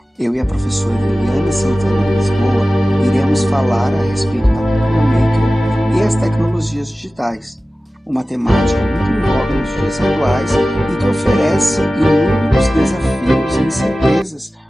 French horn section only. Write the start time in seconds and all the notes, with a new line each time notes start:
0.44 A#3 D4
4.44 C4 E4
8.51 A#3 D4
12.53 G3 E4